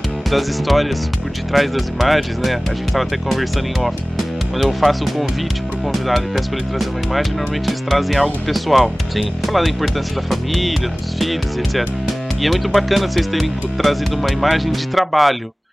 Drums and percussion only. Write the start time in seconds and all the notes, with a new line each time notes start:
0.04 kick, ride
0.26 kick, snare
0.37 snare
0.59 high tom
0.70 kick, mid tom
0.92 floor tom
1.03 floor tom
1.13 kick, ride
1.35 ride
1.57 snare, ride
1.79 kick, ride
2.01 kick, ride
2.23 ride
2.44 snare, ride
2.66 kick, ride
2.88 kick, ride
3.10 ride
3.31 snare, ride
3.53 kick, ride
3.75 kick, ride
3.97 ride
4.19 snare, ride
4.41 kick, ride
4.62 kick, ride
4.85 ride
5.07 snare, ride
5.28 kick, ride
5.50 kick, ride
5.72 ride
5.94 snare, ride
6.16 kick, ride
6.37 kick, ride
6.59 ride
6.81 snare, ride
7.03 kick, ride
7.24 kick, ride
7.47 ride
7.68 snare, ride
7.91 kick, ride
8.13 kick, crash
8.34 ride
8.56 snare, ride
8.78 kick, ride
8.99 kick, ride
9.22 ride
9.44 snare, ride
9.65 kick, ride
9.87 kick, ride
10.09 ride
10.31 snare, ride
10.54 kick, ride
10.76 kick, ride
10.98 ride
11.21 snare, ride
11.42 kick, ride
11.65 kick, ride
11.87 ride
12.08 snare, ride
12.30 kick, ride
12.53 kick, ride
12.74 ride
12.96 snare, ride
13.18 kick, ride
13.40 kick, ride
13.62 ride
13.84 snare, ride
14.06 kick, ride
14.28 kick, ride
14.51 ride
14.73 snare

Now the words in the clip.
das histórias por detrás das imagens, né? A gente tava até conversando em off. Quando eu faço o convite pro convidado e peço para ele trazer uma imagem, normalmente eles trazem algo pessoal Sim. falar da importância da família, dos filhos, e etc. E é muito bacana vocês terem trazido uma imagem de trabalho